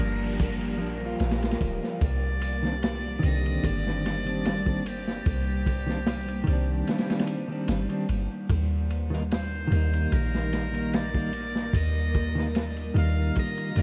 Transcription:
Already playing: clean electric guitar F3 G3, ambient pad G3 A#3 G4 A#4, muted trumpet A#4, noise sweep
0.00 808-style bass G1, clean electric guitar A#3 D4
0.39 kick, ride
0.61 ride
0.77 808-style bass A#1, clean electric guitar F3 G3 A#3
0.82 clean electric guitar D4
0.97 clean electric guitar F3 G3
1.03 clean electric guitar A#3 F4
1.20 808-style bass A#1, snare, ride
1.31 snare, ride
1.43 snare, ride
1.51 snare, ride
1.61 808-style bass D1, kick, ride
1.84 snare
2.01 808-style bass C2, ambient pad C5, muted trumpet D5, kick, ride
2.41 ride
2.63 clean electric guitar D#3 G3 C4, snare
2.67 clean electric guitar D4
2.83 snare, ride
3.19 clean electric guitar D#3 G3, ride
3.23 808-style bass C2, clean electric guitar C4, muted trumpet D#5
3.28 clean electric guitar D3
3.46 ride
3.64 808-style bass G1, muted trumpet D5, kick, ride
3.87 snare
4.06 snare, ride
4.25 clean electric guitar D#3 G3 C4, ride
4.29 clean electric guitar D4
4.45 snare, ride
4.65 clean electric guitar D#3 G3 C4, kick
4.69 clean electric guitar D4
4.86 muted trumpet G4, ride
5.08 snare
5.26 808-style bass C2, kick, ride
5.66 kick, ride
5.87 clean electric guitar D#3 G3 C4, snare
5.91 clean electric guitar D4
6.07 snare, ride
6.28 ride
6.44 808-style bass C2, clean electric guitar D#3 G3, ride
6.50 clean electric guitar C4 D4
6.87 snare, ride
6.98 snare, ride
7.10 snare, ride
7.19 snare, ride
7.27 ride
7.48 clean electric guitar D#3 G3 C4
7.53 clean electric guitar D4
7.68 808-style bass G1, snare, ride
7.89 clean electric guitar D#3 G3 C4, ride
7.93 clean electric guitar D4
8.09 808-style bass G1, ride
8.50 808-style bass D#2, ambient pad A#3 A#4, kick, ride
8.90 ride
9.10 clean electric guitar D#3 G3 A#3, snare
9.14 clean electric guitar D#4
9.31 muted trumpet C5, snare, ride
9.68 808-style bass D#2, clean electric guitar D#3 G3
9.72 clean electric guitar A#3, ride
9.76 clean electric guitar D#4
9.93 ride
10.12 808-style bass A#1, muted trumpet A#4, kick, ride
10.35 snare
10.53 snare, ride
10.72 clean electric guitar D#3 G3 A#3 D#4, ride
10.94 muted trumpet D5, snare, ride
11.13 clean electric guitar D#3 G3 A#3, kick
11.17 clean electric guitar D#4
11.33 ride
11.55 snare
11.73 808-style bass D#2, ambient pad F4, muted trumpet D#5, kick, ride
12.15 kick, ride
12.35 clean electric guitar D#3 G3 A#3, snare
12.39 clean electric guitar D#4
12.55 snare, ride
12.77 ride
12.94 808-style bass D#2, clean electric guitar D#3 G3 A#3, muted trumpet F5, ride
12.98 clean electric guitar D#4
13.35 muted trumpet D#5, kick, ride
13.57 ride
13.75 808-style bass D#2, clean electric guitar D#3 G3 A#3, ride

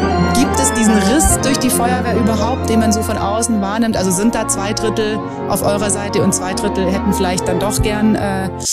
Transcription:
0.00 double bass section E2, cello section G3, viola section A#3 C#4, violin section E4 A#4 G6, french horn section G4, cor anglais G4, flute section G5
0.11 cello section F3, french horn section F4, cor anglais F4, flute section F5, violin section F6
0.22 viola section A#3 C#4, violin section E4 A#4
0.43 double bass section E2, cello section G3, viola section A#3 C#4, violin section E4 A#4 G6, cor anglais G4, french horn section G4, flute section G5
0.54 cello section A3, french horn section A4, cor anglais A4, flute section A5, violin section A6
0.65 viola section A#3 C#4, violin section E4 A#4
0.86 double bass section E2, cello section G3, viola section A#3 C#4, violin section E4 A#4 G6, cor anglais G4, french horn section G4, flute section G5
1.08 viola section A#3 C#4, violin section E4 A#4
1.18 cello section G3, cor anglais G4, french horn section G4, flute section G5, violin section G6
1.28 timpani F2, double bass section F2, cello section F3, viola section A3 C4, cor anglais F4, french horn section F4, violin section F4 C5 F6, flute section F5
1.39 cello section D#3, cor anglais D#4, french horn section D#4, flute section D#5, violin section D#6
1.71 cello section F3, viola section A3 C4, french horn section F4, cor anglais F4, violin section F4 C5 F6, flute section F5
1.82 cello section F#3, french horn section F#4, cor anglais F#4, flute section F#5, violin section F#6
2.03 cello section F3, cor anglais F4, french horn section F4, flute section F5, violin section F6
2.14 cello section C3, viola section A3 C4, cor anglais C4, french horn section C4, violin section F4 C5 C6, flute section C5
2.36 cello section D#3, cor anglais D#4, french horn section D#4, flute section D#5, violin section D#6
2.58 cello section F3, viola section A#3 C#4, cor anglais F4, french horn section F4, violin section F4 A#4 F6, flute section F5
3.04 viola section C4
3.26 viola section A#3
3.47 viola section C4, violin section F4 C5
3.69 viola section C#4
3.90 double bass section A#1, cello section A#2, timpani A#2, french horn section A#3 C#4, viola section C#4 F4, clarinet C#4, violin section F4 A#4, flute section A#5
4.02 violin section D#4
4.13 viola section A#3 C#4, violin section C#5
4.34 viola section C#4 F4, violin section F4 A#4, flute section C#6
4.45 violin section F#4
4.56 viola section A#3 C#4, violin section C#5
4.77 viola section C#4 F4, violin section F4 A#4, flute section C6
4.99 viola section A#3 C#4, violin section C#5
5.11 violin section F4
5.20 double bass section F#1, cello section F#2, clarinet C4, viola section C#4 A#4, violin section F#4 F#5, flute section A#5
5.32 violin section G#4
5.42 viola section A#3 F#4, violin section C#5
5.64 viola section C#4 A#4, violin section F#4 F#5, flute section A#5
5.84 viola section A#3 F#4, violin section C#5
5.97 violin section F4
6.06 clarinet A#3, viola section C#4 A#4, violin section D#4 F#5, flute section C#6
6.28 viola section A#3 F#4, violin section C#5
6.40 violin section C#4
6.48 cello section D#2, double bass section D#2, french horn section A#3 C4, viola section A#3 A#4, clarinet C4, violin section F#4 D#5, flute section A#5
6.61 violin section F4
6.70 viola section C4 F#4, violin section C5
6.91 viola section A#3 A#4, clarinet C4, violin section F#4 D#5, flute section A#5
7.04 violin section G#4
7.13 viola section C4 F#4, violin section A#4 C5
7.34 double bass section E1, cello section E2, viola section A#3 A#4, clarinet C4, violin section A4 E5, flute section A#5
7.57 viola section C4 G4, violin section G4 C5
7.77 double bass section F1, cello section F2, timpani F2, french horn section A3, viola section A3 A4, clarinet C4, violin section G4 F5, flute section A5
8.00 viola section C4 F4, violin section C5
8.21 viola section A3 A4, clarinet C4, violin section F4 F5, flute section A5
8.43 viola section C4 F4, violin section C5

